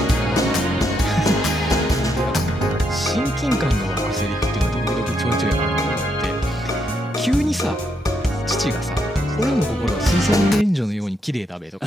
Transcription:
Already playing: tonewheel organ D#3 F#3 A#3 C#4 F#4
0.09 fingered electric bass A#1, string section C#4 D#4 G#4, kick, closed hi-hat, tambourine
0.35 grand piano C#4 D#4 F#4 C5, string section F#4, snare, closed hi-hat, tambourine
0.54 fingered electric bass F1, string section F4, clap, closed hi-hat, tambourine
0.80 fingered electric bass F#1, grand piano C#4 D#4 F#4 C5, string section F#4, kick, snare, closed hi-hat, tambourine
0.99 fingered electric bass G#1, grand piano G#2, tonewheel organ G#3 C4, string section C4 D#4 G#4, kick, closed hi-hat, tambourine
1.25 grand piano C4 F#4 G#4 A#4, snare, closed hi-hat, tambourine
1.44 fingered electric bass D#2, clap, closed hi-hat, tambourine
1.70 grand piano C4 F#4 G#4 A#4, kick, snare, closed hi-hat, tambourine
1.89 fingered electric bass C2, kick, snare, tambourine
2.03 snare
2.16 grand piano C4 F#4 G#4 C5, tambourine
2.35 fingered electric bass F1, clap, mid tom, tambourine
2.48 mid tom
2.60 fingered electric bass F#1, grand piano C4 F#4 G#4 C5, floor tom, tambourine
2.71 floor tom
2.79 fingered electric bass F1, tonewheel organ G#3 C4 F4, kick, closed hi-hat
3.06 tonewheel organ D#3 G#3 C4, grand piano D#4 F4 G#4 C5, cross-stick, closed hi-hat
3.25 fingered electric bass C2, closed hi-hat
3.51 tonewheel organ C4 D#4 F#4, grand piano D#4 F4 G#4 A#4, cross-stick, closed hi-hat
3.71 fingered electric bass G#1, kick, closed hi-hat
3.97 grand piano D#4 F4 G#4 C5, cross-stick, closed hi-hat
4.06 grand piano D#4 F4 G#4 C5
4.16 fingered electric bass F#1, tonewheel organ C4 D#4 G#4, closed hi-hat
4.42 fingered electric bass G#1, grand piano D#4 F4 G#4 C5, kick, cross-stick, closed hi-hat
4.60 fingered electric bass A#1, grand piano A#2, tonewheel organ C#3 G#3 C4, kick, closed hi-hat
4.87 grand piano C#4 G#4 A#4 C5, cross-stick, closed hi-hat
5.06 fingered electric bass F2, tonewheel organ C4 C#4 G#4, closed hi-hat
5.31 grand piano C#4 G#4 A#4 D#5, cross-stick, closed hi-hat
5.51 fingered electric bass D#2, tonewheel organ F4 G#4 C5, kick, closed hi-hat
5.78 grand piano C#4 G#4 A#4 C#5, cross-stick, closed hi-hat
5.87 grand piano C#4 G#4 A#4 C5
5.97 fingered electric bass F#1, closed hi-hat
6.23 fingered electric bass G#1, grand piano C#4 G#4 A#4 D#5, kick, cross-stick, closed hi-hat
6.42 fingered electric bass A#1, grand piano A#2, tonewheel organ F3 F#3 C#4, kick, closed hi-hat
6.69 grand piano D#4 F4 F#4 C#5, cross-stick, closed hi-hat
6.88 fingered electric bass A#2, closed hi-hat
7.14 grand piano D#4 F4 F#4 D#5, cross-stick, closed hi-hat
7.33 fingered electric bass F2, kick, closed hi-hat
7.59 grand piano D#4 F4 F#4 A#4, cross-stick, closed hi-hat
7.70 grand piano D#4 F4 F#4 C5
7.78 fingered electric bass F1, closed hi-hat
8.05 fingered electric bass F#1, grand piano D#4 F4 F#4 C#5, kick, cross-stick, closed hi-hat
8.24 fingered electric bass G#1, grand piano G#2, tonewheel organ F#3 A#3 C#4, kick, closed hi-hat
8.51 grand piano F#4 G#4 A#4 C#5, cross-stick, closed hi-hat
8.69 fingered electric bass A#1, closed hi-hat
8.96 grand piano F#4 G#4 A#4 D#5, kick, cross-stick, closed hi-hat
9.14 fingered electric bass D2, grand piano D3, tonewheel organ F#3 C4 E4, kick, closed hi-hat
9.41 grand piano F#4 A4 C5 D5, cross-stick, closed hi-hat
9.50 grand piano F#4 A4 C5 E5
9.61 fingered electric bass E1, string section B3, closed hi-hat
9.87 fingered electric bass F#1, string section D4, grand piano F#4 A4 C5 E5, kick, cross-stick, closed hi-hat
10.05 fingered electric bass G1, grand piano G2, string section F3 C4, tonewheel organ D4 G4 A#4 F5, kick, crash, tambourine
10.31 string section A#3, grand piano D4 F4 G4 A#4 D5, snare, ride, tambourine
10.52 fingered electric bass D2, string section A#3, clap, ride, tambourine

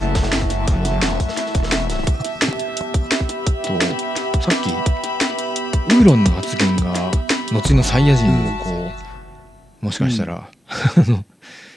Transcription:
Already playing: detuned saw bass F#1, analog synth pad A3 E4 E5, string section F#4 E5 A5
0.15 kick, snare, closed hi-hat
0.23 snare, closed hi-hat
0.33 snare, closed hi-hat
0.41 kick, closed hi-hat
0.50 snare, closed hi-hat
0.68 detuned saw bass F#1, kick, closed hi-hat
0.85 snare, closed hi-hat
1.02 detuned saw bass E1, snare, closed hi-hat
1.11 snare
1.20 kick, closed hi-hat
1.29 snare
1.37 snare, closed hi-hat
1.46 snare
1.54 detuned saw bass E1, kick, closed hi-hat
1.63 snare
1.72 snare, closed hi-hat
1.81 closed hi-hat
1.90 snare, closed hi-hat
1.98 snare
2.07 analog synth pad B3 G4, string section G4, kick, closed hi-hat
2.25 snare, closed hi-hat
2.42 snare, closed hi-hat
2.51 snare
2.59 closed hi-hat
2.77 closed hi-hat
2.94 kick, closed hi-hat
3.03 string section B5
3.12 snare, closed hi-hat
3.20 kick
3.29 snare, closed hi-hat
3.47 kick, closed hi-hat
3.64 snare, closed hi-hat
3.81 snare, closed hi-hat
3.90 snare
3.99 closed hi-hat
4.16 snare, closed hi-hat
4.34 kick, closed hi-hat
4.51 snare, closed hi-hat
4.69 closed hi-hat
4.86 kick, closed hi-hat
5.04 snare, closed hi-hat
5.21 snare, closed hi-hat
5.30 snare
5.39 closed hi-hat
5.56 closed hi-hat
5.73 kick, closed hi-hat
5.91 snare, closed hi-hat
5.99 kick
6.08 snare, closed hi-hat
6.26 kick, closed hi-hat
6.43 snare, closed hi-hat
6.61 snare, closed hi-hat
6.69 snare
6.78 kick, closed hi-hat
6.95 snare, closed hi-hat
7.13 kick, closed hi-hat
7.30 snare, closed hi-hat
7.48 closed hi-hat
7.65 detuned saw bass F#1, analog synth pad A3 F#4 E5, string section F#4, kick, floor tom, impact
7.70 string section E5
7.76 string section A5

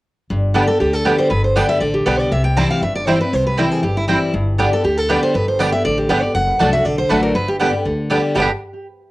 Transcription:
0.30 upright bass G1, steel-string acoustic guitar G2
0.54 steel-string acoustic guitar D3 G3 B3 G4, five-string banjo G3 B3 D4, mandolin B3 G4 D5 G5
0.68 steel-string acoustic guitar B3 G4 A4
0.80 upright bass D2, steel-string acoustic guitar D3 G4
0.93 steel-string acoustic guitar A4
1.05 steel-string acoustic guitar D3 G3 B3 G4 B4, five-string banjo G3 B3 D4, mandolin B3 G4 D5 G5
1.18 steel-string acoustic guitar C5
1.30 upright bass G1, steel-string acoustic guitar G2 B4
1.44 steel-string acoustic guitar C5
1.56 steel-string acoustic guitar D3 G3 B3 G4 D5, five-string banjo G3 B3 D4, mandolin B3 G4 D5 G5
1.69 steel-string acoustic guitar E5
1.80 upright bass A1, steel-string acoustic guitar D3 D5
1.94 steel-string acoustic guitar G4
2.06 upright bass B1, steel-string acoustic guitar D3 G3 B3 G4 B4, five-string banjo G3 B3 D4, mandolin B3 G4 D5 G5
2.19 steel-string acoustic guitar D5
2.31 upright bass C2, steel-string acoustic guitar C3 E5
2.44 steel-string acoustic guitar G5
2.56 steel-string acoustic guitar E3 G3 C4 E4 A5, five-string banjo G3 C4 E4, mandolin C4 E4 C5 G5
2.70 steel-string acoustic guitar F5
2.82 upright bass G1, steel-string acoustic guitar G2 E5
2.95 steel-string acoustic guitar D5
3.07 steel-string acoustic guitar E3 G3 C4 E4 C5, five-string banjo G3 C4 E4, mandolin C4 E4 C5 G5
3.20 steel-string acoustic guitar C4 E4 B4
3.33 upright bass C2, steel-string acoustic guitar C3 C5
3.47 steel-string acoustic guitar B4
3.57 steel-string acoustic guitar E3 G3 C4 E4 A4, five-string banjo G3 C4 E4, mandolin C4 E4 C5 G5
3.71 steel-string acoustic guitar G#4
3.83 upright bass G1, steel-string acoustic guitar G2 G4
3.97 steel-string acoustic guitar E4
4.07 steel-string acoustic guitar E3 G3 C4 E4, five-string banjo G3 C4 E4, mandolin C4 E4 C5 G5
4.33 upright bass G1, steel-string acoustic guitar G2
4.58 steel-string acoustic guitar D3 G3 B3 G4, five-string banjo G3 B3 D4, mandolin B3 G4 D5 G5
4.71 steel-string acoustic guitar B3 G4 A4
4.84 upright bass D2, steel-string acoustic guitar D3 G4
4.97 steel-string acoustic guitar A4
5.09 steel-string acoustic guitar D3 G3 B3 G4 B4, five-string banjo G3 B3 D4, mandolin B3 G4 D5 G5
5.23 steel-string acoustic guitar C5
5.34 upright bass G1, steel-string acoustic guitar G2 B4
5.48 steel-string acoustic guitar C5
5.59 steel-string acoustic guitar D3 G3 B3 G4 D5, five-string banjo G3 B3 D4, mandolin B3 G4 D5 G5
5.72 steel-string acoustic guitar B3 G4 E5
5.85 upright bass A1, steel-string acoustic guitar D3 D5
5.98 steel-string acoustic guitar G4
6.09 upright bass G1, steel-string acoustic guitar D3 G3 B3 G4 B4, five-string banjo G3 B3 D4, mandolin B3 G4 D5 G5
6.22 steel-string acoustic guitar B3 G4 D5
6.35 upright bass F#1, steel-string acoustic guitar F#2 F#5
6.59 upright bass C2, steel-string acoustic guitar F#3 A3 D4 F#4, mandolin A3 F#4 D5 A5, five-string banjo A3 D4
6.73 steel-string acoustic guitar D4 F#4 E5
6.85 upright bass B1, steel-string acoustic guitar D3 D5
6.98 steel-string acoustic guitar C5
7.09 upright bass A1, steel-string acoustic guitar F#3 A3 D4 F#4 B4, mandolin A3 F#4 D5 A5, five-string banjo A3 D4
7.23 steel-string acoustic guitar A#4
7.35 upright bass G1, steel-string acoustic guitar G2 B4
7.48 steel-string acoustic guitar G4
7.60 steel-string acoustic guitar D3 G3 B3 G4, five-string banjo G3 B3 D4, mandolin B3 G4 D5 G5
7.73 steel-string acoustic guitar B3 G4
7.85 upright bass D2, steel-string acoustic guitar D3
8.10 steel-string acoustic guitar D3 G3 B3 G4, five-string banjo G3 B3 D4, mandolin B3 G4 D5 G5
8.35 upright bass G1, steel-string acoustic guitar G2 B2 D3 G3 B3 G4, five-string banjo G3 B3, mandolin B3 G4 D5 G5
8.40 five-string banjo D4 G4

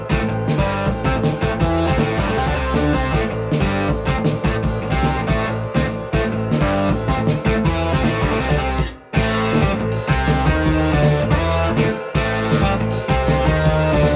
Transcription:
0.10 picked electric bass A1, overdriven electric guitar A2 A3, transistor combo organ A4 C5 G5, kick, crash
0.20 picked electric bass A1, overdriven electric guitar A2
0.29 picked electric bass A1, overdriven electric guitar A2
0.48 snare, crash
0.58 picked electric bass G1, overdriven electric guitar G2 G3, kick
0.86 picked electric bass A1, overdriven electric guitar A2, kick, crash
1.04 picked electric bass C2, overdriven electric guitar C3 C4, kick
1.15 picked electric bass A1, overdriven electric guitar A2
1.24 snare, crash
1.42 picked electric bass A1, overdriven electric guitar A2 A3, kick
1.51 picked electric bass A1, overdriven electric guitar A2
1.60 picked electric bass E2, overdriven electric guitar E3 E4, kick, crash
1.88 picked electric bass C2, overdriven electric guitar C3 C4, kick
1.98 picked electric bass A1, overdriven electric guitar A2 A3, snare, crash
2.17 picked electric bass G1, overdriven electric guitar G2 G3, kick
2.26 picked electric bass A1, overdriven electric guitar A2 A3
2.37 picked electric bass C2, overdriven electric guitar C3 C4, crash
2.46 picked electric bass D2, overdriven electric guitar D3 D4, kick
2.54 picked electric bass C2, overdriven electric guitar C3 C4
2.74 picked electric bass D2, overdriven electric guitar D3 D4, snare, crash
2.93 picked electric bass C2, overdriven electric guitar C3 C4, kick
3.12 picked electric bass A1, overdriven electric guitar A2 A3, transistor combo organ A4 C5 D5, kick, crash
3.22 picked electric bass A1, overdriven electric guitar A2
3.31 picked electric bass A1, overdriven electric guitar A2
3.52 snare, crash
3.60 picked electric bass G1, overdriven electric guitar G2 G3, kick
3.88 picked electric bass A1, overdriven electric guitar A2, kick, crash
4.06 picked electric bass C2, overdriven electric guitar C3 C4, kick
4.16 picked electric bass A1, overdriven electric guitar A2
4.25 snare, crash
4.44 picked electric bass A1, overdriven electric guitar A2 A3, kick
4.53 picked electric bass A1, overdriven electric guitar A2
4.63 picked electric bass A1, overdriven electric guitar A2, kick, crash
4.81 picked electric bass A1, overdriven electric guitar A2
4.90 picked electric bass C2, overdriven electric guitar C3 C4, kick
5.03 snare, crash
5.19 picked electric bass A1, overdriven electric guitar A2
5.27 picked electric bass A1, overdriven electric guitar A2 A3, kick
5.39 crash
5.46 picked electric bass A1, overdriven electric guitar A2
5.75 picked electric bass C2, overdriven electric guitar C3 C4, snare, crash
5.85 picked electric bass A1, overdriven electric guitar A2
6.11 picked electric bass A1, overdriven electric guitar A2 A3, transistor combo organ A4 C5 E5, kick, crash
6.23 picked electric bass A1, overdriven electric guitar A2
6.32 picked electric bass A1, overdriven electric guitar A2
6.51 snare, crash
6.61 picked electric bass G1, overdriven electric guitar G2 G3, kick
6.89 picked electric bass A1, overdriven electric guitar A2, kick, crash
7.08 picked electric bass C2, overdriven electric guitar C3 C4, kick
7.17 picked electric bass A1, overdriven electric guitar A2
7.27 snare, crash
7.45 picked electric bass A1, overdriven electric guitar A2 A3, kick
7.56 overdriven electric guitar A2
7.65 picked electric bass E2, overdriven electric guitar E3 E4, kick, crash
7.92 picked electric bass C2, overdriven electric guitar C3 C4, kick
8.01 picked electric bass A1, overdriven electric guitar A2 A3, snare, crash
8.21 picked electric bass G1, overdriven electric guitar G2 G3, kick
8.30 picked electric bass A1, overdriven electric guitar A2 A3
8.39 picked electric bass C2, overdriven electric guitar C3 C4, crash
8.49 picked electric bass D2, overdriven electric guitar D3 D4, kick
8.57 picked electric bass C2, overdriven electric guitar C3 C4
8.78 kick, crash
9.12 picked electric bass A1, overdriven electric guitar A2 A3, transistor combo organ A4 C5, kick
9.17 crash
9.53 snare, crash
9.61 picked electric bass G2, overdriven electric guitar G3 G4, kick
9.71 picked electric bass A1, overdriven electric guitar A2
9.80 picked electric bass A1, overdriven electric guitar A2
9.92 crash
10.08 picked electric bass C2, overdriven electric guitar C3 C4, kick
10.28 snare, crash
10.46 picked electric bass D#2, overdriven electric guitar D#3 D#4, kick
10.66 kick, crash
10.92 picked electric bass D2, overdriven electric guitar D3 D4, kick
11.03 snare, crash
11.21 picked electric bass A1, overdriven electric guitar A2
11.30 picked electric bass E2, overdriven electric guitar E3 E4, kick
11.39 crash
11.59 transistor combo organ A5
11.68 picked electric bass A1, overdriven electric guitar A2
11.75 picked electric bass A1, overdriven electric guitar A2 A3, transistor combo organ E5, snare, crash
11.87 muted overdriven electric guitar stroke, muted picked electric bass stroke
12.14 picked electric bass A1, overdriven electric guitar A2 A3, transistor combo organ A4 C5, kick, crash
12.52 snare, crash
12.62 picked electric bass G2, overdriven electric guitar G3 G4, kick
12.70 picked electric bass A1, overdriven electric guitar A2
12.80 picked electric bass A1, overdriven electric guitar A2
12.90 crash
13.08 picked electric bass C2, overdriven electric guitar C3 C4, kick
13.28 snare, crash
13.45 picked electric bass D#2, overdriven electric guitar D#3 D#4, kick
13.65 kick, crash
13.93 picked electric bass D2, overdriven electric guitar D3 D4, kick
14.03 snare, crash

